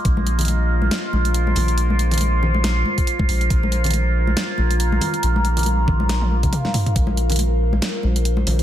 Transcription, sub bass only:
0.05 A#1
1.13 A#1
1.56 A#1
3.29 A#1
3.50 A#1
4.58 A#1
5.23 A#1
5.88 A#1
6.96 A#1
8.04 A#1
8.47 A#1

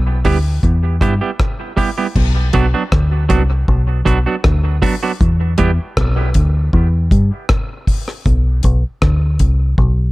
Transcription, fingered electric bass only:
Already playing: B1
0.26 D2
0.64 E2
1.01 G2
2.16 B1
2.55 B1
2.93 D2
3.31 C2
3.68 B1
4.07 B1
4.45 D2
5.21 E2
5.60 E2
5.98 B1
6.36 D2
6.74 E2
7.12 G2
8.26 B1
8.65 B1
9.03 D2
9.40 C2
9.78 B1

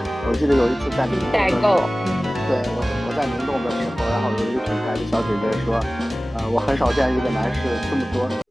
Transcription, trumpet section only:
0.04 D#4 G#4 C5 G5
0.49 D4 A4 C5 F5
0.79 C4 F4 A4 D5
0.89 C4 F4 A4 E5
1.06 B3 F4 A4 D5
1.64 B4 E5 F#5 C#6
2.21 F#4 C#5 E5 B5
2.33 F#4 C#5 E5 A5
2.81 F4 C5 C#5 G#5
3.08 C#4 G#4 C5 F5
3.19 D#4 G#4 C5 G5
3.37 C#4 G4 A#4 F5
3.95 G4 C5 D#5 A#5
4.54 D#4 A#4 C5 G5
4.67 D#4 A4 C5 F#5
5.14 G#4 C#5 F5 C6
5.70 F4 C5 C#5 G#5
5.82 F4 A#4 C#5 G5
6.88 D#4 G4 C5 G#5
7.17 D#4 G#4 C5 G5
7.44 D#4 C5 G5 G#5

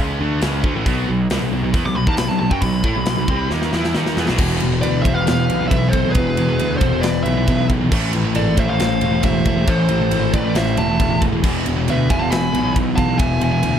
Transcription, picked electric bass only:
Already playing: C#2
0.21 D2
0.42 C#2
0.64 D2
0.75 A1
0.86 B1
1.08 B1
1.31 C2
1.41 B1
1.52 B1
1.63 B1
1.74 E2
1.86 B1
1.97 B1
2.07 D#2
2.20 B1
2.30 B1
2.42 B1
2.51 F#2
2.62 B1
2.84 A2
2.96 B1
3.07 B1
3.18 B1
3.28 C2
3.51 D#2
3.73 E2
3.96 D#2
4.17 E2
4.29 B1
4.39 E1
4.63 E1
4.84 D2
5.06 E1
5.28 E1
5.50 B1
5.71 B1
6.15 E1
6.38 E1
6.61 D2
6.81 E1
7.04 E1
7.26 B1
7.48 B1
7.92 A1
8.15 A1
8.36 G#1
8.58 A1
8.81 A1
9.02 E1
9.24 E1
9.68 A1
9.91 A1
10.13 G#1
10.34 A1
10.57 A1
10.79 E1
11.00 E1
11.44 E1
11.67 E1
11.89 D2
12.10 E1
12.32 E1
12.54 B1
12.76 B1
13.20 E1
13.42 E1
13.64 D2

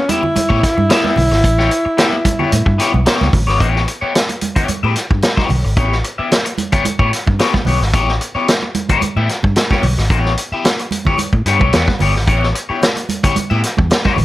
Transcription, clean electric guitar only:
0.09 B3 E4 G4 E5
0.23 muted clean electric guitar stroke
0.35 muted clean electric guitar stroke
0.49 B3 E4 G4 C#5
0.62 muted clean electric guitar stroke
0.77 muted clean electric guitar stroke
0.89 B3 E4 G4 E5
1.16 muted clean electric guitar stroke
1.32 muted clean electric guitar stroke
1.44 muted clean electric guitar stroke
1.58 B3 E4 G4 C#5
1.71 muted clean electric guitar stroke
1.85 muted clean electric guitar stroke
1.97 B3 E4 G4 E5
2.25 muted clean electric guitar stroke
2.39 B3 E4 G4 C#5
2.52 muted clean electric guitar stroke
2.66 muted clean electric guitar stroke
2.78 B3 E4 G4 C#5
2.93 muted clean electric guitar stroke
3.06 B3 E4 G4 C#5
3.33 muted clean electric guitar stroke
3.47 B3 E4 G4 C#5
3.60 B3 E4 G4 C#5
3.87 muted clean electric guitar stroke
4.01 B3 E4 G4 C#5
4.15 muted clean electric guitar stroke
4.29 muted clean electric guitar stroke
4.56 B3 E4 G4 C#5
4.69 muted clean electric guitar stroke
4.83 B3 E4 G4 E5
4.95 muted clean electric guitar stroke
5.11 muted clean electric guitar stroke
5.23 muted clean electric guitar stroke
5.37 B3 E4 G4 C#5
5.50 muted clean electric guitar stroke
5.65 muted clean electric guitar stroke
5.77 B3 E4 G4 C#5
6.04 muted clean electric guitar stroke
6.18 B3 E4 G4 E5
6.32 muted clean electric guitar stroke
6.45 muted clean electric guitar stroke
6.72 B3 E4 G4 C#5
6.86 muted clean electric guitar stroke
6.99 B3 E4 G4 C#5
7.12 muted clean electric guitar stroke
7.27 muted clean electric guitar stroke
7.39 B3 E4 G4 C#5
7.54 muted clean electric guitar stroke
7.66 B3 E4 G4 C#5
7.81 muted clean electric guitar stroke
7.93 B3 E4 G4 C#5
8.21 muted clean electric guitar stroke
8.35 B3 E4 G4 C#5
8.48 muted clean electric guitar stroke
8.63 muted clean electric guitar stroke
8.89 B3 E4 G4 C#5
9.02 muted clean electric guitar stroke
9.17 B3 E4 G4 E5
9.30 muted clean electric guitar stroke
9.44 muted clean electric guitar stroke
9.57 muted clean electric guitar stroke
9.71 B3 E4 G4 C#5
9.84 muted clean electric guitar stroke
9.99 muted clean electric guitar stroke
10.10 B3 E4 G4 C#5
10.38 muted clean electric guitar stroke
10.52 B3 E4 G4 E5
10.66 muted clean electric guitar stroke
10.80 muted clean electric guitar stroke
11.07 B3 E4 G4 C#5
11.19 muted clean electric guitar stroke
11.33 muted clean electric guitar stroke
11.46 B3 E4 G4 C#5
11.61 B3 E4 G4 C#5
11.73 B3 E4 G4 C#5
11.88 muted clean electric guitar stroke
12.00 B3 E4 G4 C#5
12.15 muted clean electric guitar stroke
12.27 B3 E4 G4 C#5
12.54 muted clean electric guitar stroke
12.69 B3 E4 G4 C#5
12.82 muted clean electric guitar stroke
12.96 muted clean electric guitar stroke
13.24 B3 E4 G4 C#5
13.36 muted clean electric guitar stroke
13.50 B3 E4 G4 E5
13.63 muted clean electric guitar stroke
13.78 muted clean electric guitar stroke
13.91 muted clean electric guitar stroke
14.05 B3 E4 G4 C#5
14.17 muted clean electric guitar stroke

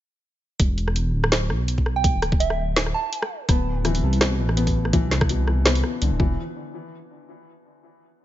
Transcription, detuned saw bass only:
0.60 E1
1.14 D1
1.50 B1
2.14 D1
2.58 D1
3.49 D1
4.03 C2
4.39 A1
5.03 C2
5.47 C2
6.02 C2
6.12 D1
6.20 E1

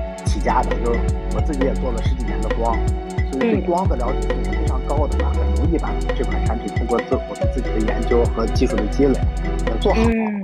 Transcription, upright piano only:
Already playing: F#3 E4 F#4
0.47 F#3 E4 A4
0.90 F#3 E4
0.98 A4
2.26 F#3 E4 A4
2.68 F#3 E4
2.77 F#4
4.05 F#3 E4 A4
4.48 F#3
4.52 E4
4.56 A4
5.10 F#3 E4 A4
5.32 F#3 E4
5.36 B4
5.85 F#3 E4 G4
6.27 F#3
6.31 E4 F#4
7.63 E4 F#4 G4
8.06 F#4
8.10 E4 G4
9.42 F#3 E4
9.46 G4
9.85 F#3
9.89 E4 F#4

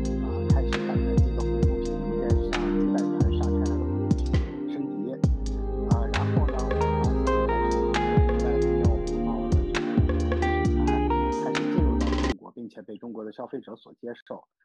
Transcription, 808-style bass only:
Already playing: A#1
0.28 F2
0.50 A#1
0.95 A#1
1.17 A#1
1.63 D#1
2.30 D#1
3.20 D#2
3.88 G2
4.11 C2
5.24 G#1
5.91 G#1
6.14 G#2
6.37 G#1
6.70 D#2
7.04 A#1
8.17 A#1
8.85 D#1
9.52 D#1
9.98 D#2
10.65 C2
11.78 C2

